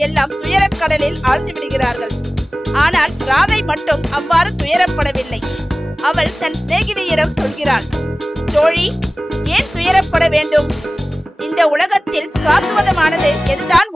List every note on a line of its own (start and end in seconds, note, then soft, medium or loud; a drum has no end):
0.00 0.21 B1 medium
0.00 muted clean electric guitar stroke soft
0.00 closed hi-hat soft
0.16 muted clean electric guitar stroke soft
0.16 kick loud
0.16 closed hi-hat medium
0.30 0.42 D#4 soft
0.30 0.43 G#4 medium
0.30 0.44 B4 medium
0.30 closed hi-hat soft
0.43 0.65 G#1 medium
0.43 0.63 D#4 medium
0.43 0.59 G#4 medium
0.43 0.58 B4 medium
0.43 closed hi-hat medium
0.59 muted clean electric guitar stroke soft
0.59 kick medium
0.59 closed hi-hat soft
0.72 muted clean electric guitar stroke soft
0.72 kick loud
0.72 snare medium
0.86 0.97 F#1 medium
0.86 muted clean electric guitar stroke soft
0.99 1.15 E1 medium
0.99 1.18 D#4 medium
0.99 1.14 G#4 medium
0.99 1.13 B4 medium
0.99 closed hi-hat medium
1.15 1.27 D#1 medium
1.15 muted clean electric guitar stroke soft
1.15 closed hi-hat medium
1.27 1.48 E1 medium
1.27 1.46 D#4 medium
1.27 1.47 G#4 medium
1.27 1.47 B4 medium
1.27 kick loud
1.27 closed hi-hat medium
1.55 1.70 D#4 medium
1.55 1.70 G#4 medium
1.55 1.69 B4 medium
1.55 closed hi-hat soft
1.70 1.91 E1 medium
1.70 1.82 D#4 soft
1.70 1.83 G#4 soft
1.70 1.83 B4 medium
1.70 closed hi-hat soft
1.82 muted clean electric guitar stroke soft
1.82 kick medium
1.82 snare medium
1.97 2.09 D#4 medium
1.97 2.10 G#4 medium
1.97 2.10 B4 medium
2.10 2.42 F#1 medium
2.10 muted clean electric guitar stroke soft
2.10 closed hi-hat medium
2.24 muted clean electric guitar stroke soft
2.24 closed hi-hat soft
2.37 muted clean electric guitar stroke soft
2.37 kick loud
2.37 closed hi-hat medium
2.53 2.65 D#4 soft
2.53 2.66 G#4 soft
2.53 2.66 B4 medium
2.65 2.87 G#1 medium
2.65 2.85 D#4 medium
2.65 2.81 G#4 medium
2.65 2.80 B4 medium
2.65 closed hi-hat medium
2.80 muted clean electric guitar stroke soft
2.80 kick medium
2.80 closed hi-hat soft
2.93 muted clean electric guitar stroke soft
2.93 kick loud
2.93 snare loud
3.08 3.22 F1 medium
3.08 muted clean electric guitar stroke soft
3.20 3.32 F#1 medium
3.20 3.40 D#4 medium
3.20 3.36 G#4 medium
3.20 3.34 B4 medium
3.20 open hi-hat medium
3.36 3.46 G1 medium
3.36 muted clean electric guitar stroke soft
3.36 closed hi-hat soft
3.47 3.70 G#1 loud
3.47 3.69 D#4 medium
3.47 3.69 F#4 medium
3.47 3.69 B4 medium
3.47 kick loud
3.47 closed hi-hat medium
3.75 3.91 D#4 medium
3.75 3.90 F#4 medium
3.75 3.89 B4 medium
3.75 closed hi-hat medium
3.91 4.12 G#1 medium
3.91 4.03 D#4 soft
3.91 4.03 F#4 soft
3.91 4.04 B4 medium
3.91 closed hi-hat soft
4.04 muted clean electric guitar stroke soft
4.04 kick medium
4.04 snare medium
4.17 4.31 D#4 medium
4.17 4.31 F#4 medium
4.17 4.31 B4 medium
4.17 closed hi-hat soft
4.32 4.64 B1 medium
4.32 muted clean electric guitar stroke soft
4.32 closed hi-hat medium
4.46 muted clean electric guitar stroke soft
4.46 closed hi-hat soft
4.59 muted clean electric guitar stroke soft
4.59 kick loud
4.59 closed hi-hat medium
4.74 4.86 D#4 soft
4.74 4.87 F#4 medium
4.74 4.88 B4 medium
4.74 snare soft
4.74 closed hi-hat soft
4.87 5.08 G#1 medium
4.87 5.06 D#4 medium
4.87 5.02 F#4 medium
4.87 5.01 B4 loud
4.87 closed hi-hat medium
5.01 muted clean electric guitar stroke soft
5.01 kick medium
5.01 closed hi-hat soft
5.15 muted clean electric guitar stroke soft
5.15 kick loud
5.15 snare loud
5.30 5.40 F#1 medium
5.30 muted clean electric guitar stroke soft
5.42 5.54 F#1 medium
5.42 5.62 D#4 medium
5.42 5.58 F#4 medium
5.42 5.57 B4 medium
5.42 open hi-hat medium
5.58 5.68 G1 medium
5.58 muted clean electric guitar stroke soft
5.58 closed hi-hat soft
5.71 5.92 G#1 loud
5.71 5.90 D#4 medium
5.71 5.90 F#4 medium
5.71 5.90 B4 medium
5.71 kick loud
5.71 closed hi-hat medium
5.98 6.14 D#4 medium
5.98 6.14 F#4 medium
5.98 6.13 B4 medium
5.98 closed hi-hat medium
6.14 6.24 G#1 medium
6.14 6.25 D#4 soft
6.14 6.25 F#4 soft
6.14 6.26 B4 medium
6.14 closed hi-hat soft
6.26 kick medium
6.26 snare loud
6.41 6.52 D#4 medium
6.41 6.53 F#4 medium
6.41 6.54 B4 medium
6.53 6.86 B1 medium
6.53 muted clean electric guitar stroke soft
6.53 closed hi-hat medium
6.68 muted clean electric guitar stroke soft
6.68 closed hi-hat soft
6.81 muted clean electric guitar stroke soft
6.81 kick loud
6.81 closed hi-hat medium
6.96 7.07 D#4 soft
6.96 7.08 F#4 soft
6.96 7.09 B4 medium
7.08 7.31 D#2 medium
7.08 7.28 D#4 medium
7.08 7.24 F#4 medium
7.08 7.23 B4 medium
7.08 closed hi-hat medium
7.24 muted clean electric guitar stroke soft
7.24 kick medium
7.24 closed hi-hat soft
7.37 7.49 G#2 medium
7.37 muted clean electric guitar stroke soft
7.37 kick loud
7.37 snare loud
7.52 muted clean electric guitar stroke soft
7.52 closed hi-hat soft
7.65 7.76 D#2 medium
7.65 7.84 D#4 medium
7.65 7.80 F#4 medium
7.65 7.79 B4 medium
7.65 open hi-hat medium
7.79 7.89 D#1 medium
7.79 muted clean electric guitar stroke soft
7.79 closed hi-hat soft
7.93 8.14 E1 loud
7.93 8.12 D#4 medium
7.93 8.12 G#4 medium
7.93 8.13 B4 medium
7.93 kick medium
7.93 closed hi-hat medium
8.20 8.35 D#4 medium
8.20 8.35 G#4 medium
8.20 8.34 B4 medium
8.20 closed hi-hat medium
8.35 8.56 E1 medium
8.35 8.48 D#4 soft
8.35 8.49 G#4 medium
8.35 8.49 B4 medium
8.35 closed hi-hat soft
8.48 kick medium
8.48 snare loud
8.62 8.74 D#4 medium
8.62 8.75 G#4 medium
8.62 8.75 B4 medium
8.75 9.08 B1 medium
8.75 muted clean electric guitar stroke soft
8.75 closed hi-hat medium
8.89 muted clean electric guitar stroke medium
8.89 closed hi-hat soft
9.02 muted clean electric guitar stroke soft
9.02 kick loud
9.02 closed hi-hat medium
9.17 9.29 D#4 soft
9.17 9.30 G#4 medium
9.17 9.30 B4 medium
9.30 9.53 G#1 medium
9.30 9.50 D#4 medium
9.30 9.45 G#4 medium
9.30 9.44 B4 medium
9.30 closed hi-hat medium
9.45 muted clean electric guitar stroke soft
9.45 kick medium
9.45 closed hi-hat soft
9.58 muted clean electric guitar stroke soft
9.58 kick loud
9.58 snare loud
9.73 9.84 F#1 medium
9.73 muted clean electric guitar stroke soft
9.85 10.02 E1 medium
9.85 10.05 D#4 medium
9.85 10.01 G#4 medium
9.85 10.00 B4 medium
9.85 open hi-hat medium
10.01 10.12 D#1 medium
10.01 muted clean electric guitar stroke medium
10.01 closed hi-hat medium
10.13 10.35 E1 loud
10.13 10.33 D#4 medium
10.13 10.33 G#4 medium
10.13 10.34 B4 medium
10.13 kick loud
10.13 closed hi-hat medium
10.41 10.56 D#4 medium
10.41 10.55 G#4 medium
10.41 10.54 B4 medium
10.41 closed hi-hat soft
10.56 10.78 E1 medium
10.56 10.69 D#4 soft
10.56 10.69 G#4 soft
10.56 10.70 B4 medium
10.56 closed hi-hat soft
10.70 kick medium
10.70 snare loud
10.84 10.97 D#4 medium
10.84 10.98 G#4 medium
10.84 10.98 B4 medium
10.98 11.19 F#1 medium
10.98 muted clean electric guitar stroke soft
10.98 closed hi-hat medium
11.11 muted clean electric guitar stroke soft
11.11 closed hi-hat soft
11.26 muted clean electric guitar stroke soft
11.39 11.50 D#4 soft
11.39 11.51 G#4 medium
11.39 11.52 B4 medium
11.52 11.71 D#4 medium
11.52 11.67 G#4 medium
11.52 11.66 B4 medium
11.67 muted clean electric guitar stroke soft
11.81 muted clean electric guitar stroke soft
11.95 muted clean electric guitar stroke soft
12.07 12.27 D#4 medium
12.07 12.21 G#4 medium
12.07 12.21 B4 medium
12.22 muted clean electric guitar stroke soft
12.34 12.57 G#1 loud
12.34 12.49 G#2 medium
12.34 12.49 D#3 medium
12.34 13.79 F#3 medium
12.34 13.79 G#3 medium
12.34 13.79 B3 medium
12.34 13.79 D#4 medium
12.34 13.79 F#4 medium
12.34 muted clean electric guitar stroke soft
12.34 kick loud
12.34 crash loud
12.49 12.55 B3 soft
12.49 12.60 D#4 medium
12.49 12.61 F#4 medium
12.49 12.56 F#4 soft
12.49 12.62 B4 medium
12.49 closed hi-hat soft
12.61 12.77 A#3 medium
12.61 12.76 B3 medium
12.61 12.78 D#4 medium
12.61 12.75 F#4 loud
12.61 12.77 F#4 medium
12.61 12.74 B4 medium
12.61 closed hi-hat medium
12.75 12.99 G#1 loud
12.75 12.89 B3 loud
12.75 12.89 G#4 medium
12.75 12.89 D#5 loud
12.75 muted clean electric guitar stroke medium
12.75 closed hi-hat soft
12.88 12.96 B3 soft
12.88 12.96 F#4 soft
12.88 muted clean electric guitar stroke soft
12.88 kick loud
12.88 snare loud
13.03 13.17 G#2 medium
13.03 13.17 D#3 medium
13.03 13.15 D#4 medium
13.03 13.16 F#4 medium
13.03 13.16 B4 medium
13.03 closed hi-hat soft
13.16 13.51 B1 loud
13.16 13.32 A#3 medium
13.16 13.31 B3 medium
13.16 13.42 B3 loud
13.16 13.33 D#4 medium
13.16 13.32 F#4 medium
13.16 13.42 G#4 loud
13.16 13.30 B4 medium
13.16 13.42 D#5 loud
13.16 closed hi-hat medium
13.31 muted clean electric guitar stroke medium
13.31 closed hi-hat soft
13.45 13.52 B3 soft
13.45 13.52 F#4 soft
13.45 muted clean electric guitar stroke soft
13.45 kick loud
13.45 closed hi-hat loud
13.60 13.73 G#2 medium
13.60 13.72 D#3 medium
13.60 13.71 D#4 medium
13.60 13.72 F#4 medium
13.60 13.73 B4 medium
13.60 closed hi-hat soft
13.72 13.79 G#1 medium
13.72 13.79 A#3 medium
13.72 13.79 B3 medium
13.72 13.79 F#4 medium
13.72 muted clean electric guitar stroke soft
13.72 closed hi-hat medium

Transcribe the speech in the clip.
எல்லாம் துயரக்கடலில் ஆழ்ந்து விடுகிறார்கள். ஆனால் ராதை மட்டும் அவ்வாறு துயரப்படவில்லை. அவள் தன் சிநேகிதியிடம் சொல்கிறாள் தோழி ஏன் துயரப்பட வேண்டும்? இந்த உலகத்தில் சுவாசுவதமானது எதுதான்